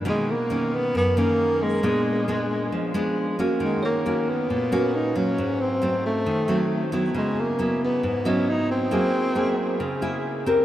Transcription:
<<
  \new Staff \with { instrumentName = "Tine electric piano" } { \time 4/4 \key gis \minor \tempo 4 = 135 r1 | r1 | r8 cis''4. r2 | r1 |
r2 r8 dis''4. | r1 | }
  \new Staff \with { instrumentName = "Tenor saxophone" } { \time 4/4 \key gis \minor gis8 ais4 b8 b8 ais4 gis8~ | gis2. r4 | gis8 ais4 b4. dis'8 cis'8~ | cis'8 bis4 a2 r8 |
gis8 ais4 b4 cis'8 dis'8 bis8~ | bis2~ bis8 r4. | }
  \new Staff \with { instrumentName = "Nylon-string guitar" } { \time 4/4 \key gis \minor << { <dis ais cis'>8 r8 <dis ais cis'>4 r8 <dis ais cis'>4. | <gis b d'>4 <gis b d'>4. <gis b d'>4 <ais cis' fis'>8~ | <ais cis' fis'>4 <ais cis' fis'>4 r8 <ais cis' fis'>4 fis8~ | fis4 <fis a bis>4 r8 <fis a bis>4 <fis b e'>8~ |
<fis b e'>4 <fis b e'>4 r8 <fis b e'>4. | <ais e' gis'>4 <ais e' gis'>4 r8 <ais e' gis'>4 <bis g' ais'>8 | } \\ { b,2 fis,2 | ais,2 eis2 | dis2 ais,2 | gis,2 dis2 |
cis2 gis,2 | fis2 cis2 | } >> }
>>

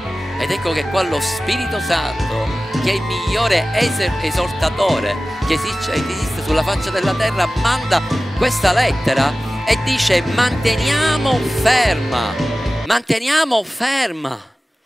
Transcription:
<<
  \new Staff \with { instrumentName = "Flute" } { \time 4/4 \key a \dorian \tempo 4 = 112 e''8 b''4 g''8 a''8 g''4 a''8~ | a''8 b''8 c'''8 c'''4 g''4 a''8~ | a''8 b''16 c'''8. b''8 cis'''8 e'''4 r8 | a''8 e'''8 d'''8 c'''8 a''8 e'''8 d'''8 c'''8 |
e''8 b''8 a''8 a''2 r8 | r1 | }
  \new Staff \with { instrumentName = "String machine" } { \time 4/4 \key a \dorian <a' e'' a''>1 | <a' c'' a''>1 | <a' e'' fis''>1 | <b' c'' a''>1 |
<e'' a''>1 | g'8 a'8 g'16 a'16 a'8 c''8. d''8. e''8 | }
  \new Staff \with { instrumentName = "Overdriven electric guitar" } { \time 4/4 \key a \dorian <fis, cis fis a cis' fis'>8 <fis a cis' fis'>8 <fis, cis fis a cis' fis'>16 <fis a cis' fis'>8 <fis a cis' fis'>8 <fis a cis' fis'>16 <fis a cis' fis'>8 <fis, cis fis a cis' fis'>8 <fis a cis' fis'>16 <fis a cis' fis'>16 | <a, e a c' e'>8 <e a c' e'>8 <a, e a c' e'>16 <a c' e'>8 <a c' e'>8 <a c' e'>16 <e a c' e'>8 <a, e a c' e'>8 <e a c' e'>16 <a c' e'>16 | <fis, cis fis a cis' fis'>8 <fis a cis' fis'>8 <fis, cis fis a cis' fis'>16 <fis a cis' fis'>8 <fis a cis' fis'>8 <fis a cis' fis'>16 <fis a cis' fis'>8 <fis, cis fis a cis' fis'>8 <fis a cis' fis'>16 <fis a cis' fis'>16 | <a, e a c' e'>8 <e a c' e'>8 <a, e a c' e'>16 <a c' e'>8 <a c' e'>8 <a c' e'>16 <e a c' e'>8 <a, e a c' e'>8 <e a c' e'>16 <a c' e'>16 |
<a, e a c' e'>8 <e a c' e'>8 <a, e a c' e'>16 <a c' e'>8 <a c' e'>8 <a c' e'>16 <e a c' e'>8 <a, e a c' e'>8 <e a c' e'>16 <a c' e'>16 | a,4 c'8 e8 a8 c'8 e'8 c'8 | }
  \new Staff \with { instrumentName = "Picked electric bass" } { \clef bass \time 4/4 \key a \dorian fis,,4 fis,,4 fis,,8 fis,,8 e,8 b,,8 | a,,4 a,,4 a,,8 a,,8 g,8 g,,8 | fis,,4 fis,,4 fis,,8 fis,,8 e,8 g,,8 | a,,4 a,,4 a,,8 a,,8 g,8 a,,8 |
a,,4 a,,4 a,,8 a,,8 g,8 a,,8 | a,,8 a,,8 a,,4 a,8 e,8 a,,8 a,,8 | }
  \new DrumStaff \with { instrumentName = "Drums" } \drummode { \time 4/4 r4 r4 r4 r4 | <hh bd>8 <bd sn>8 <hh sn>4 <hh bd>4 <hh sn>8 bd8 | <hh bd>8 bd8 <hh sn>4 <hh bd>4 <hh sn>8 bd8 | <hh bd>8 bd8 <hh sn>4 <hh bd>4 <hh sn>8 bd8 |
<hh bd>8 bd8 <hh sn>4 <hh bd>8. sn16 sn16 tommh16 toml16 tomfh16 | <cymc bd>8 cymr8 <cymr sn>8 <bd cymr>8 <bd cymr>8 cymr8 <cymr sn>8 <bd cymr>8 | }
>>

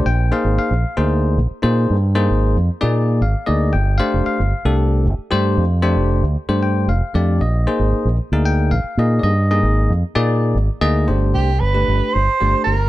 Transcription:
<<
  \new Staff \with { instrumentName = "Soprano saxophone" } { \time 7/8 \key g \phrygian \tempo 4 = 114 r2. r8 | r2. r8 | r2. r8 | r2. r8 |
r2. r8 | r2. r8 | r8 g'8 b'4 c''4 bes'8 | }
  \new Staff \with { instrumentName = "Tine electric piano" } { \time 7/8 \key g \phrygian << { g''8 f''8 f''4 r4. | r2 r8 f''8 ees''8 | g''8 f''8 f''4 r4. | r2 g''8 f''4 |
ees''4. r8 g''8 f''4 | <d'' ees''>4. r2 | r2. r8 | } \\ { r8 <bes ees' aes' c''>8. r8 <bes ees' aes' c''>8. r8 <bes ees' aes' c''>8 | r8 <bes ees' aes' c''>8. r8 <bes ees' aes' d''>8. r8 <bes ees' aes' d''>8 | r8 <a d' g' c''>8. r8 <a d' g' a'>8. r8 <a d' g' c''>8 | r8 <a d' g' c''>8. r8 <a d' g' c''>8. r8 <a d' g' d''>8 |
r8 <bes ees' aes' c''>8. r8 <bes ees' aes' bes'>8. r8 <bes ees' aes' ees''>8 | r8 <bes ees' aes' ees''>8. r8 <bes ees' aes' d''>8. r8 <bes ees' aes' ees''>8 | <a d' g' c''>8. r8 <a d' g' b'>8. r8 <a d' g' c''>8 r8 | } >> }
  \new Staff \with { instrumentName = "Fingered electric bass" } { \clef bass \time 7/8 \key g \phrygian bes,,8 r16 aes,,16 r16 bes,,16 r16 d,8. bes,,16 r16 bes,8 | g,8. aes,,8 f,16 r16 bes,8. aes,,16 r16 d,8 | g,,8 r16 f,,16 r16 g,,16 r16 c,8. g,,16 r16 g,8 | f,8. f,,8 d,16 r16 g,8. f,,16 r16 f,8 |
bes,,8 r16 aes,,16 r16 bes,,16 r16 d,8. bes,,16 r16 bes,8 | g,8. aes,,8 f,16 r16 bes,8. aes,,16 r16 d,8 | g,,8 c,8 g,,8 g,,16 r16 g,,16 r16 g,,16 r16 g,,8 | }
>>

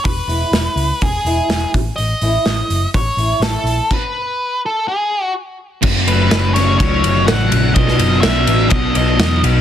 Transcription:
<<
  \new Staff \with { instrumentName = "Lead electric guitar" } { \time 4/4 \key fis \dorian \tempo 4 = 124 b'2 gis'4. r8 | dis''2 cis''4 a'4 | b'4. a'8 gis'4 r4 | r8 b'4 cis''8 cis''4 fis''4 |
dis''4 e''4 dis''8 dis''4 r8 | }
  \new Staff \with { instrumentName = "Steel-string acoustic guitar" } { \time 4/4 \key fis \dorian r8 <e gis b e'>8 e8 r4 <e gis b e'>8 <gis b e'>8 r8 | r8 <e a cis' e'>8 <e cis'>8 r4 <e a cis' e'>8 r4 | r1 | r1 |
r1 | }
  \new Staff \with { instrumentName = "Distorted electric guitar" } { \time 4/4 \key fis \dorian r1 | r1 | r1 | <fis, cis fis a cis'>8 <fis a cis'>8 <cis fis a cis'>8 <fis, cis fis a cis'>8 <cis fis a cis'>8 <fis a cis'>8 <fis, cis fis a cis'>8 <fis a cis'>8 |
<b, fis b dis'>8 <fis b dis'>8 <b, fis b dis'>8 <b, fis b dis'>8 <b, fis b dis'>8 <fis b dis'>8 <b, fis b dis'>8 <fis b dis'>8 | }
  \new Staff \with { instrumentName = "Picked electric bass" } { \clef bass \time 4/4 \key fis \dorian e,,8 e,,8 e,,8 cis,8 e,,8 e,,8 e,,8 a,,8 | a,,8 a,,8 a,,8 fis,,8 a,,8 a,,8 a,,8 ais,,8 | r1 | fis,,4 fis,,4 cis,8 fis,,8 a,,8 ais,,8 |
b,,8 fis,,8 b,,8 a,,8 b,,8 b,,8 r8 b,,8 | }
  \new DrumStaff \with { instrumentName = "Drums" } \drummode { \time 4/4 <hho bd>8 hho8 <hho sn>8 hho8 <hho bd>8 hho8 <hho sn>8 <hho bd>8 | hho8 hho8 <hho sn>8 hho8 <hho bd>8 hho8 <hho sn>8 hho8 | <cymc bd>4 r4 r4 r4 | <cymc bd>8 cymr8 <cymr sn>8 <cymr sn>8 <bd cymr>8 cymr8 <cymr sn>8 cymr8 |
<bd cymr>16 sn16 cymr8 <cymr sn>8 cymr8 <bd cymr>8 cymr8 <cymr sn>8 cymr8 | }
>>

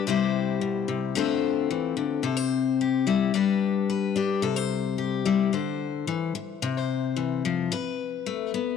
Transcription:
\new Staff \with { instrumentName = "Steel-string acoustic guitar" } { \time 4/4 \key c \major \tempo 4 = 109 << { <g e' g' c''>2 <a c' f' c''>2 | a'16 c''8. g'8 e'8 <d' g' b'>4 b'8 g'8 | a'16 c''8. g'8 e'8 c''2 | r16 c''4.~ c''16 b'2 | } \\ { c4 b,8 c8 d4 e8 d8 | c4. g8 g4. d'8 | c4. g8 d4 e8 r8 | c4 e8 f8 r4 a8 b8 | } >> }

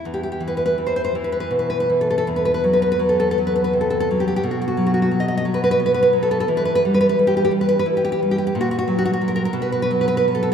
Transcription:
\new Staff \with { instrumentName = "Nylon-string guitar" } { \time 6/8 \key e \minor \tempo 4. = 57 << { r32 g'32 g'32 g'32 r32 b'32 b'32 b'32 r32 c''32 c''32 c''32 r32 b'32 b'32 b'32 r32 b'32 b'32 b'32 r32 a'32 a'32 a'32 | r32 b'32 b'32 b'32 r32 b'32 b'32 b'32 r32 a'32 a'32 a'32 r32 b'32 b'32 b'32 r32 a'32 a'32 a'32 r32 g'32 g'32 g'32 | r32 fis'32 fis'32 fis'32 r32 fis'32 fis'32 fis'32 r32 dis''32 dis''32 dis''32 r32 b'32 b'32 b'32 r32 b'32 b'32 b'32 r32 a'32 a'32 a'32 | r32 b'32 b'32 b'32 r32 b'32 b'32 b'32 r32 g'32 g'32 g'32 r32 b'32 b'32 b'32 r32 g'32 g'32 g'32 r32 g'32 g'32 g'32 |
r32 fis'32 fis'32 fis'32 r32 fis'32 fis'32 fis'32 r32 ais'32 ais'32 ais'32 r32 b'32 b'32 b'32 r32 b'32 b'32 b'32 r32 a'32 a'32 r32 | } \\ { e,8 e8 e8 e8 b,8 e8 | e,8 fis8 fis8 fis8 c8 fis8 | b,8 fis8 fis8 fis8 b8 fis8 | e8 g8 g8 g8 e'8 g8 |
ais,8 fis8 fis8 b,8 fis8 fis8 | } >> }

